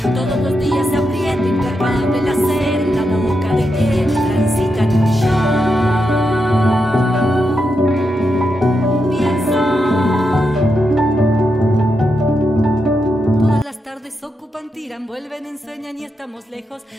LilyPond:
<<
  \new Staff \with { instrumentName = "Felt piano" } { \time 4/4 \key b \minor \tempo 4 = 70 << { r8. b''8 r8. <d''' fis''' b'''>2 | r8. a''8 r2 r8. | r8. b''8 r2 r8. | r8. a''8 r2 r8. | } \\ { fis''16 d''16 fis'8 d''16 fis'16 fis,16 b''16 fis''16 d''16 fis'16 b''16 d''16 fis'16 fis,16 b''16 | fis''16 d''16 fis'8 d''16 fis'16 a,16 a''16 fis''16 d''16 fis'16 a''16 d''16 fis'16 a,16 a''16 | fis''16 d''16 fis'8 d''16 fis'16 fis,16 b''16 fis''16 d''16 fis'16 b''16 d''16 fis'16 fis,16 b''16 | fis''16 d''16 fis'8 d''16 fis'16 a,16 a''16 fis''16 d''16 fis'16 a''16 d''16 fis'16 a,16 a''16 | } >> }
  \new Staff \with { instrumentName = "Felt piano" } { \clef bass \time 4/4 \key b \minor \tuplet 3/2 { b,,8 fis,8 d'8 fis,4 fis,8 b,,8 d'8 fis,8 d'4 fis,8 } | \tuplet 3/2 { d,8 a,8 d'8 a,4 a,8 d,8 d'8 a,8 d'4 a,8 } | \tuplet 3/2 { b,,8 fis,8 d'8 fis,4 fis,8 b,,8 d'8 fis,8 d'4 fis,8 } | \tuplet 3/2 { d,8 a,8 d'8 a,4 a,8 d,8 d'8 a,8 d'4 a,8 } | }
>>